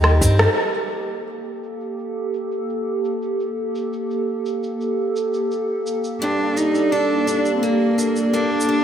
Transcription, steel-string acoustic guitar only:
Already playing: D#3 G3 C4 D#4 G4
0.22 C4
6.22 G2
6.57 D4
6.92 A4
7.27 D4
7.63 A#3
7.98 D4
8.33 A#3
8.69 D4

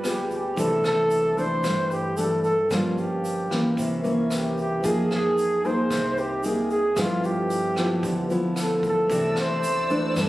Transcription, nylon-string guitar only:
Already playing: G3
0.04 B3 F4 G#4
0.56 C3 E3 A3 D4
1.37 E3 A3 D4
1.64 G2
2.18 E3 A3 D4
2.71 G2 F3 A#3 C#4
3.50 E3 A#3 C#4
3.77 C3
4.04 E3 A#3 C#4
4.84 F3 A#3 D#4 G#4
5.64 A#3 D#4 G#4
5.91 C3
6.45 A#3 D#4 G#4
6.98 G2 F3 B3 E4
7.77 F3 B3 E4
8.03 D3
8.30 F3 B3 E4
9.10 C3 E3 A3 D4
9.90 E3 A3 D4
10.17 G2

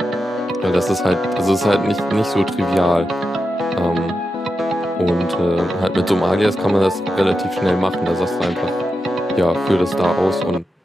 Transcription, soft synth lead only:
Already playing: D5
0.13 D5
0.37 B4
0.75 D5
0.87 F#5
1.12 F5
1.74 F5
2.23 F#5
2.36 F5
2.61 F5
3.35 E5
3.60 G#5
4.09 G#5
4.34 E5
4.71 G#5
4.83 E5
5.08 C#5
5.70 C#5
5.95 C#5
6.20 D5
6.32 C#5
6.82 A5
7.07 F#5
7.69 F#5
8.18 G#5
8.31 F#5
8.80 E5
9.05 C#5
9.67 C#5
9.92 C#5
10.17 D5
10.54 C#5

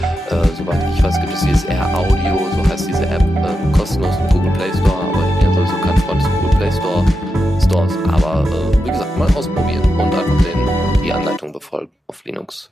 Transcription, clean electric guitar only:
0.03 G4 D5 F#5
0.16 G4 D5 F#5
0.32 muted clean electric guitar stroke
0.43 muted clean electric guitar stroke
0.59 muted clean electric guitar stroke
0.71 G4 D5 F#5
0.87 muted clean electric guitar stroke
0.99 muted clean electric guitar stroke
1.14 G4 D5 F#5
1.27 G4 D5 F#5
1.42 muted clean electric guitar stroke
1.54 muted clean electric guitar stroke
1.70 muted clean electric guitar stroke
1.81 G4 D5 F#5
1.98 G4 D5
2.10 muted clean electric guitar stroke
2.25 G4 D5 F#5
2.38 G4 D5 F#5
2.53 muted clean electric guitar stroke
2.66 muted clean electric guitar stroke
2.81 muted clean electric guitar stroke
2.93 G4 D5 F#5
3.09 muted clean electric guitar stroke
3.21 muted clean electric guitar stroke
3.36 G4 D5 F#5
3.49 G4 D5 F#5
3.65 muted clean electric guitar stroke
3.77 muted clean electric guitar stroke
3.92 muted clean electric guitar stroke
4.04 G4 D5 F#5
4.19 G4 D5 F#5
4.32 muted clean electric guitar stroke
4.47 E4 A4 C#5
4.60 E4 A4 C#5
4.75 muted clean electric guitar stroke
4.87 muted clean electric guitar stroke
5.02 muted clean electric guitar stroke
5.13 E4 A4 C#5
5.30 muted clean electric guitar stroke
5.41 muted clean electric guitar stroke
5.57 E4 A4 C#5
5.69 E4 A4 C#5
5.84 muted clean electric guitar stroke
5.97 muted clean electric guitar stroke
6.12 muted clean electric guitar stroke
6.24 E4 A4 C#5
6.40 E4 A4 C#5
6.52 muted clean electric guitar stroke
6.67 E4 A4 C#5
6.80 E4 A4 C#5
6.95 muted clean electric guitar stroke
7.07 muted clean electric guitar stroke
7.23 muted clean electric guitar stroke
7.34 E4 A4 C#5
7.50 muted clean electric guitar stroke
7.63 muted clean electric guitar stroke
7.79 E4 A4 C#5
7.90 E4 A4 C#5
8.18 muted clean electric guitar stroke
8.33 muted clean electric guitar stroke
8.45 E4 A4 C#5
8.61 E4 A4 C#5
8.73 muted clean electric guitar stroke
8.88 G4 D5 F#5
9.00 G4 D5 F#5
9.16 muted clean electric guitar stroke
9.28 muted clean electric guitar stroke
9.44 muted clean electric guitar stroke
9.56 G4 D5 F#5
9.71 muted clean electric guitar stroke
9.84 muted clean electric guitar stroke
10.00 G4 D5 F#5
10.12 G4 D5 F#5
10.27 muted clean electric guitar stroke
10.39 muted clean electric guitar stroke
10.55 muted clean electric guitar stroke
10.67 G4 D5 F#5
10.82 G4 D5 F#5
10.95 muted clean electric guitar stroke
11.10 G4 D5 F#5
11.22 G4 D5 F#5

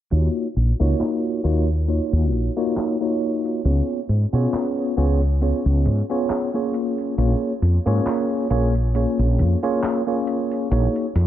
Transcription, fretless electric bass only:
0.12 D#2
0.57 A#1
0.81 C#2
1.45 D#2
2.13 D#2
2.33 A#1
3.65 C#2
4.09 G#2
4.33 B2
4.98 C#2
5.66 C#2
5.86 G#2
7.18 A#1
7.62 F2
7.86 G#2
8.51 A#1
9.19 A#1
9.39 F2
10.71 A#1
11.16 F2

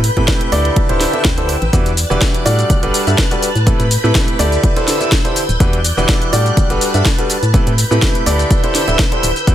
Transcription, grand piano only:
0.17 A2 C4 E4 G4 A4 B4
0.52 D3 D4 E4 G4 A4 D5
0.89 D3 D4 E4 G4 A4 C5
1.13 D3 D4 E4 G4 A4 E5
1.38 D3 D4 E4 G4 A4 C5
1.73 E3 D4 E4 F#4 G4 B4
2.10 E3 D4 E4 F#4 G4 B4
2.46 G3 D4 F#4 G4 A4 D5
2.83 G3 D4 F#4 G4 A4 B4
3.07 G3 D4 F#4 G4 A4 E5
3.31 G3 D4 F#4 G4 A4 B4
3.67 A2 C4 E4 G4 A4 B4
4.04 A2 C4 E4 G4 A4 B4
4.39 D3 D4 E4 G4 A4 D5
4.76 D3 D4 E4 G4 A4 C5
5.01 D3 D4 E4 G4 A4 E5
5.25 D3 D4 E4 G4 A4 C5
5.60 E3 D4 E4 F#4 G4 B4
5.97 E3 D4 E4 F#4 G4 B4
6.33 G3 D4 F#4 G4 A4 D5
6.70 G3 D4 F#4 G4 A4 B4
6.94 G3 D4 F#4 G4 A4 E5
7.18 G3 D4 F#4 G4 A4 B4
7.54 A2 C4 E4 G4 A4 B4
7.91 A2 C4 E4 G4 A4 B4
8.26 D3 D4 E4 G4 A4 D5
8.63 D3 D4 E4 G4 A4 C5
8.88 D3 D4 E4 G4 A4 E5
9.12 D3 D4 E4 G4 A4 C5
9.47 E3 D4 E4 F#4 G4 B4

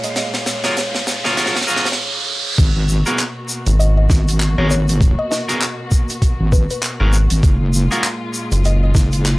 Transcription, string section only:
Already playing: A#2 G#3 F4
2.58 B2 A#3 F#4
7.42 A#2 G#3 F4

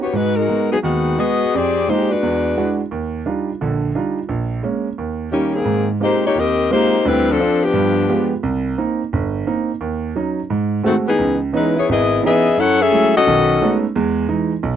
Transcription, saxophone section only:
0.03 B3 F#4 G4 C#5
0.16 G#3 D#4 F#4 B4
0.36 G#3 D#4 F#4 A#4
0.71 F#3 B3 D#4 G#4
0.83 D#3 G#3 B3 F#4
1.18 B3 F#4 G#4 D#5
1.54 C4 G4 G#4 D5
1.90 G#3 D#4 G4 C5
2.11 G#3 D4 F#4 B4
5.32 D#3 A#3 C#4 G4
5.54 D#3 A#3 C4 G#4
6.03 A#3 D#4 G4 C5
6.26 A#3 D#4 G4 C#5
6.38 C4 G4 A#4 D#5
6.72 A#3 D#4 G4 C5
7.06 G3 C4 E4 B4
7.30 F3 C4 D4 A4
7.64 F3 B3 D4 G4
10.86 D#3 A3 C4 F#4
11.07 E3 B3 D#4 G#4
11.55 G#3 D#4 E4 B4
11.77 B3 E4 G#4 C#5
11.91 B3 E4 G#4 D#5
12.26 B3 G#4 D#5 E5
12.59 E4 A4 C#5 F#5
12.81 C#4 G#4 A4 E5
13.16 C#4 F#4 A4 D#5

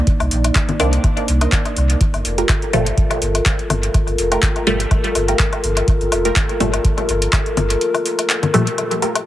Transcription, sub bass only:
0.20 C2
0.31 A#1
0.80 C2
1.28 C2
1.77 C2
2.14 G1
2.25 F1
2.73 G1
3.22 G1
3.70 G1
4.07 G1
4.18 F1
4.67 G1
5.15 G1
5.64 G1
6.01 G1
6.12 F1
6.60 G1
7.09 G1
7.57 G1

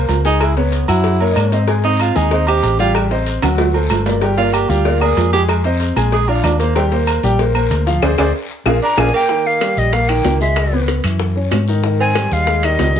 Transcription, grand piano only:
Already playing: A#3 A#4 C5
0.25 G#3 G#4 G#5
0.57 B3 B4 C#5
0.88 F#3 F#4 F#5
1.20 A#3 A#4 C#5
1.52 C4 C5 D#5
1.68 G#3 G#4 G#5
1.84 C4 C5 D#5
2.15 G#3 G#4 G#5
2.32 C4 C5 D#5
2.47 C4 C5 D#5
2.79 G3 G4 G5
3.11 C4 C5 D#5
3.43 F#3 F#4 F#5
3.74 A3 A4 C5
4.06 A#3 A#4 D5
4.22 G3 G4 G5
4.38 A#3 A#4 D5
4.69 G3 G4 G5
4.85 A#3 A#4 D5
5.01 A#3 A#4 D5
5.33 G#3 G#4 G#5
5.65 C4 C5 D#5
5.96 G#3 G#4 G#5
6.28 D4 D5 F5
6.60 A#3 A#4 C5
6.76 G3 G4 G5
6.92 A#3 A#4 C5
7.24 G3 G4 G5
7.39 A#3 A#4 C5
7.55 A#3 A#4 C5
7.86 F3 F4 F5
8.02 G#4 C5 D5
8.18 G#4 C5 D5
8.66 F4 G#4 A#4
8.97 F4 G#4 A#4
9.29 D#3 D#4
9.61 G3 G4
9.93 A#3 A#4
10.09 D#3 D#4
10.41 G#3 G#4
10.73 B3 B4
11.04 E3 E4
11.36 C#4 C#5
11.68 D#3 D#4
11.84 D#3 D#4
12.16 G3 G4
12.48 G#3 G#4
12.64 D#3 D#4
12.96 G#3 G#4

